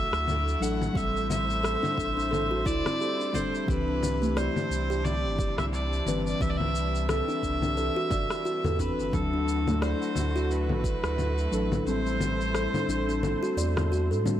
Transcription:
Already playing: D3 F#3 A3 D4 E4 F#4 A4 E5
0.12 D2, cross-stick, shaker
0.28 low conga, shaker
0.48 shaker
0.60 A1 F#3 D4 A4 F#5, shaker
0.82 low conga, shaker
0.93 A1 G3 C4 A4 C5 E5, kick
0.97 A4, shaker
1.17 shaker
1.30 E5, low conga, shaker
1.50 shaker
1.63 A4, cross-stick, shaker
1.83 D4, low conga, shaker
1.98 A1 D4, kick, shaker
2.17 D4, shaker
2.31 A4, low conga, shaker
2.51 F#4
2.65 C2 E4 D5, kick, shaker
2.85 C4, cross-stick, low conga, shaker
3.00 G4, shaker
3.20 D4, shaker
3.33 G3 C4 D4 A4 C5, kick, low conga, shaker
3.55 shaker
3.66 C2 C3 E3 G3 C4 D4 B4, kick, shaker
3.70 G4
3.88 D4
4.03 low conga, shaker
4.22 A3, shaker
4.37 C5 D5, cross-stick, shaker
4.56 low conga, shaker
4.70 C2, shaker
4.90 G4, shaker
5.04 D5, low conga, shaker
5.24 G1
5.39 kick, shaker
5.57 C2 E5, cross-stick, low conga, shaker
5.73 D5, shaker
5.93 shaker
6.06 G1 E3 C4 B4, low conga, shaker
6.26 D5, shaker
6.39 C2 E3 C4 E5, kick, shaker
6.43 B4
6.50 D5
6.57 E5, low conga
6.75 shaker
6.95 shaker
7.09 A4 E5, cross-stick, low conga, shaker
7.28 D4, shaker
7.43 C2 D4, kick, shaker
7.62 D4, low conga, shaker
7.77 A4, shaker
7.96 F#4
8.11 G1 D5, kick, low conga, shaker
8.30 cross-stick, shaker
8.45 F#4, shaker
8.64 E2 A4, low conga, shaker
8.79 E3 C4 D4 B4, kick, shaker
8.99 G1, shaker
9.12 D2 D3 F#3 A3 D4 E4 F#4 A4, kick, low conga, shaker
9.34 D4
9.48 shaker
9.67 A3, low conga, shaker
9.82 C5 D5, cross-stick, shaker
10.02 shaker
10.15 D2, low conga, shaker
10.36 F#4, shaker
10.51 B4, shaker
10.69 A1, low conga
10.84 kick, shaker
11.04 D2, cross-stick, shaker
11.18 low conga, shaker
11.38 shaker
11.51 A1 F#3 D4 A4, shaker
11.72 low conga, shaker
11.85 A1 G3 C4 A4 C5, shaker
11.89 A4
12.06 shaker
12.21 low conga, shaker
12.41 shaker
12.54 A4, cross-stick, shaker
12.74 D4, low conga, shaker
12.88 A1 D4, shaker
13.09 D4, shaker
13.23 A4, low conga, shaker
13.43 F#4, shaker
13.57 E2 D5, shaker
13.77 cross-stick, low conga, shaker
13.92 F#4, shaker
14.11 A2 A4, shaker
14.25 G3 C4 D4 A4, low conga, shaker

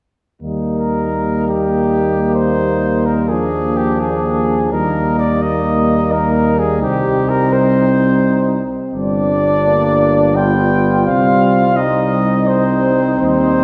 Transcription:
0.42 D#2 G3 A#3 D#4
0.77 A#4
1.48 G4
2.34 C5
3.06 A#4
3.29 F3 D4 G#4
3.77 G4
4.00 G#4
4.72 D#2 G3 A#3 D#4 A#4
5.19 D5
5.42 D#5
6.12 A#4
6.59 G#4
6.82 C2 C4 G4
7.29 A#4
7.53 C5
8.93 G1 G3 D4 D5
9.63 A#3
10.36 B3 F4 G5
11.06 C2 C4 F5
11.76 D#4 D#5
12.47 C5
13.19 D#2 G3 C5

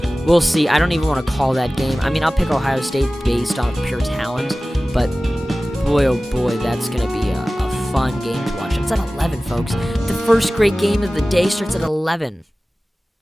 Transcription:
Already playing: B4
0.02 E1 F#3 B3 D4 F#4 G#4 E5 F#5 D6, kick, closed hi-hat
0.15 muted clean electric guitar stroke, closed hi-hat
0.28 muted clean electric guitar stroke, closed hi-hat
0.40 E2 F#3 B3 D4 G#4, closed hi-hat
0.53 muted clean electric guitar stroke, snare
0.65 F#3 B3 D4 G#4, closed hi-hat
0.77 D2 F#3 B3 D4 G#4, kick, closed hi-hat
0.90 muted clean electric guitar stroke, snare, closed hi-hat
1.03 kick, closed hi-hat
1.15 muted clean electric guitar stroke, closed hi-hat
1.27 C#2 F#3 B3 D4 G#4, kick, closed hi-hat
1.39 muted clean electric guitar stroke, closed hi-hat
1.52 muted clean electric guitar stroke, snare
1.64 F#1 F#3 B3 D4 G#4
1.76 G1 F#3 B3 D4 G#4, snare
1.89 G#1, muted clean electric guitar stroke, snare
2.01 A1 E3 A3 B3 C#4 E4 G#4 C#5 G#5 B5 C#6, kick, closed hi-hat
2.14 muted clean electric guitar stroke, snare, closed hi-hat
2.26 muted clean electric guitar stroke, closed hi-hat
2.39 A1 E3 B3 C#4 G#4 A4, snare, closed hi-hat
2.51 A1, snare
2.64 E3 B3 C#4 G#4, closed hi-hat
2.76 E3 B3 C#4 G#4 A4, closed hi-hat
2.88 muted clean electric guitar stroke, snare, closed hi-hat
3.01 G#4, kick, closed hi-hat
3.13 muted clean electric guitar stroke, closed hi-hat
3.25 A2 E3 B3 C#4 G#4, kick, closed hi-hat
3.38 muted clean electric guitar stroke, closed hi-hat
3.50 muted clean electric guitar stroke, snare
3.63 E3 B3 C#4 G#4, kick, closed hi-hat
3.74 C2 E3 B3 C#4 G#4 B4, closed hi-hat
3.87 muted clean electric guitar stroke, closed hi-hat
3.98 C#2 E3 B3 D#4 E4 G#4 B4 D#5 D#6, kick, closed hi-hat
4.12 muted clean electric guitar stroke, snare, closed hi-hat
4.24 muted clean electric guitar stroke, closed hi-hat
4.37 C#3 E3 B3 D#4 G#4 B4, closed hi-hat
4.50 muted clean electric guitar stroke, snare
4.61 E3 B3 D#4 G#4, closed hi-hat
4.74 C#2 E3 B3 D#4 G#4 B4, kick, closed hi-hat
4.87 muted clean electric guitar stroke, snare, closed hi-hat
4.98 F#1 A#3 C#4 E4 G4 A#4 F#5 A#5 E6, kick, closed hi-hat
5.12 muted clean electric guitar stroke, closed hi-hat
5.24 E1 E3 A#3 C#4 G4, kick, closed hi-hat
5.37 muted clean electric guitar stroke, closed hi-hat
5.49 A#1 E3 A#3 C#4 G4, snare
5.62 muted clean electric guitar stroke, closed hi-hat
5.73 A#1 C#5, muted clean electric guitar stroke, closed hi-hat
5.86 E3 A#3 C#4 G4, closed hi-hat
5.97 B1 F#3 A3 C#4 D4 F#4 A4 B4 A5 B5, kick, closed hi-hat
6.01 F#4
6.11 muted clean electric guitar stroke, snare, closed hi-hat
6.23 muted clean electric guitar stroke, closed hi-hat
6.36 B1 F#3 A3 D4 F#4 G#4, closed hi-hat
6.48 A4, snare
6.60 B1 F#3 A3 D4 F#4, closed hi-hat
6.73 B2 F#3 A3 D4 F#4 G#4, closed hi-hat
6.86 muted clean electric guitar stroke, closed hi-hat
6.98 F#4, kick, closed hi-hat
7.09 muted clean electric guitar stroke, closed hi-hat
7.22 B1 F#3 A3 C#4 D4 F#4 A4, kick, closed hi-hat
7.35 muted clean electric guitar stroke, closed hi-hat
7.47 F#4, muted clean electric guitar stroke, snare
7.59 F#3 A3 D4 F#4, kick, closed hi-hat
7.71 C2 F#3 A3 D4 F#4, closed hi-hat
7.84 muted clean electric guitar stroke, closed hi-hat
7.96 C#2 F3 G#3 B3 D4 F4 G#4 C#5 F5 B5, kick, closed hi-hat
8.09 muted clean electric guitar stroke, snare, closed hi-hat
8.21 muted clean electric guitar stroke, closed hi-hat
8.33 C#3 F3 B3 D4 G#4, snare, closed hi-hat
8.46 snare
8.58 F3 B3 D4 G#4, closed hi-hat
8.70 D2 F3 B3 D4 G#4, kick, closed hi-hat
8.83 muted clean electric guitar stroke, closed hi-hat
8.96 kick, closed hi-hat
9.07 muted clean electric guitar stroke, closed hi-hat
9.20 C#2 F3 B3 D4 G#4, kick, closed hi-hat
9.33 muted clean electric guitar stroke, closed hi-hat
9.46 G#1, muted clean electric guitar stroke, snare
9.57 muted clean electric guitar stroke, high tom
9.70 F1 F3 A#3 B3 D4 G#4, mid tom
9.83 muted clean electric guitar stroke, floor tom
9.94 F#1 G#3 A#3 C#4 D4 G#4 G#5 A#5 D#6, kick, crash
10.02 D#4
10.08 snare, ride
10.19 ride
10.32 F#1, snare, ride
10.44 snare, ride
10.57 F#1, ride
10.69 F#2 F#3, ride
10.82 snare, ride
10.94 G#3, kick, ride
11.07 ride
11.19 G#1 G#3 A#3 C#4 F4, kick, ride
11.32 ride
11.44 snare, ride
11.57 ride
11.69 B1 A#3, open hi-hat, ride
11.82 ride

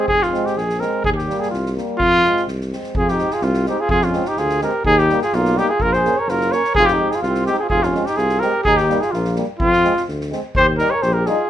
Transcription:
0.08 F1 G#4, kick
0.22 F4, snare
0.32 G#3 C4, snare
0.46 G4, snare
0.56 A#1 G#4, snare
0.69 snare
0.79 G#3 C4 A#4, snare
1.04 D#2 G#4, kick
1.16 G4, snare
1.27 G3 A#3, snare
1.40 G#4, snare
1.50 C2 F4, snare
1.65 snare
1.75 G3 A#3, snare
1.98 F2 F4, kick
2.23 G#3 C4, snare
2.36 snare
2.47 C2, snare
2.60 snare
2.71 G#3 C4, snare
2.83 snare
2.95 F2 F4 G#4, kick
3.08 D#4 G4, snare
3.18 G#3 C4, snare
3.30 F4 G#4, snare
3.41 C2 C4 F4, snare
3.53 snare
3.65 G#3 C4 D#4 G4, snare
3.80 F4 G#4
3.89 F2 F4 G#4, kick
4.01 C#4 F4, snare
4.13 G#3 C4, snare
4.25 D#4 G4, snare
4.37 D2 F4 G#4, snare
4.49 snare
4.61 G#3 C4 G4 A#4, snare
4.84 D#2 D#4 G#4, kick
4.97 D#4 G4, snare
5.09 G3 A#3, snare
5.21 F4 G#4, snare
5.32 B1 A#3 F4, snare
5.45 snare
5.56 G3 A#3 D#4 G4, snare
5.69 F4 G#4
5.80 A#1 F4 A#4, kick
5.92 G#4 C5, snare
6.03 A#3 C#4, snare
6.17 A#4 C#5
6.26 F#1 F4 A#4, snare
6.40 snare
6.52 A#3 C#4 A#4 C#5, snare
6.64 snare
6.75 F1 F4 G#4, kick
6.86 G4, snare
6.92 D#4
6.99 G#3 C4
7.11 G#4, snare
7.15 F4
7.22 C2 F4, snare
7.27 C4
7.34 snare
7.46 G#3 C4 G4, snare
7.52 D#4
7.59 F4 G#4
7.69 F1 F4 G#4, kick
7.82 C#4 F4, snare
7.94 G#3 C4, snare
8.06 D#4 G4, snare
8.16 C2 F4 G#4, snare
8.29 snare
8.40 G#3 C4 G4 A#4, snare
8.64 D#2 D#4 G#4, kick
8.77 G4, snare
8.81 D#4
8.88 G3 A#3, snare
9.00 F4 G#4, snare
9.11 A#1 A#3 F4, snare
9.24 snare
9.35 G3 A#3, snare
9.59 F2 C4 F4, kick
9.72 snare
9.83 G#3 C4, snare
9.96 snare
10.08 D2, snare
10.20 snare
10.31 G#3 C4, snare
10.55 D#2 G4 C5, kick
10.78 G3 D#4 G4 A#4, snare
10.90 A#4 C#5
11.02 A#1 G4 C5, snare
11.13 G4 A#4
11.25 G3 D#4 F4 G#4, snare

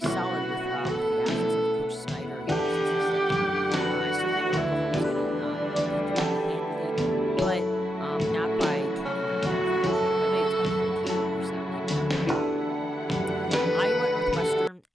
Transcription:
Already playing: B2 A3 B3 C#4 E4 F#4 F#5
0.03 B1 B2 A3 C#4, kick, closed hi-hat
0.07 E4 F#4
0.85 A1 A4, kick, closed hi-hat
1.25 B2 A3 C#4 A4, snare, closed hi-hat
1.29 B1 E4
2.08 D2, kick, closed hi-hat
2.47 E2 D3 E3 A3 D4 E4 G4 F#5, kick, closed hi-hat, crash
2.51 G4 A4
3.30 F#2, kick, closed hi-hat
3.69 E3 D4 F#4 A4, closed hi-hat
3.74 F#4, snare
3.80 B4
4.53 D2, kick, closed hi-hat
4.58 E4
4.93 E2 E3 G3 D4 F#4 G4, kick, closed hi-hat
4.97 D4 A4
5.04 B4
5.76 E2, closed hi-hat
6.15 E3 D4 F#4 G4, snare, closed hi-hat
6.20 A4
6.98 E2, kick, closed hi-hat
7.37 F#2 C#3 F#3 C#4 E4 F#4, kick, closed hi-hat
7.42 A4
8.20 A2, kick, closed hi-hat
8.59 F#3 C#4 E4, closed hi-hat
8.63 A4, snare
9.05 C#4
9.43 E2 F#4, kick, closed hi-hat
9.82 F#2 F#3 C#4 E4, kick, closed hi-hat
9.87 G#4 A4
9.93 A4
10.65 F#2, kick, closed hi-hat
11.04 F#3 C#4 E4, closed hi-hat
11.09 A4
11.88 D2, closed hi-hat
12.11 snare
12.27 E2 D3 E3 A3 D4 F#4 G4 F#5, kick, closed hi-hat
12.31 A4
13.10 F#2, kick, closed hi-hat
13.49 E3 D4 F#4 G4, closed hi-hat
13.53 A4 B4, snare
14.33 D2 A4, kick, closed hi-hat

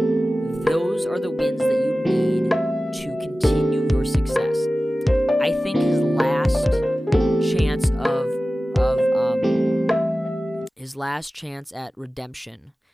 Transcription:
Already playing: E3 A3 B3 C4 F4 G4 A4 A#4
0.67 B4, cross-stick
1.39 C5
1.60 C5
2.05 E3 G3 A3 C4 F#4
2.51 E5, cross-stick
3.43 D#3 A#3 C4 D4 G4 A4, kick
3.90 kick
4.14 kick
4.29 C5
4.36 A#4, cross-stick
5.07 C5, kick
5.29 D5
5.74 D#3 A#3 C4 D4 F4
6.20 C5, cross-stick
6.45 kick
6.55 D5
6.63 C5, kick
6.73 A#4
6.82 C5
7.07 G#4
7.12 E3 A3 B3 C4 F#4 A4, kick
7.20 G4
7.59 kick
7.84 kick
8.05 B4, cross-stick
8.76 C5, kick
8.98 C5
9.43 E3 G3 A3 C4 G4
9.89 E5, cross-stick

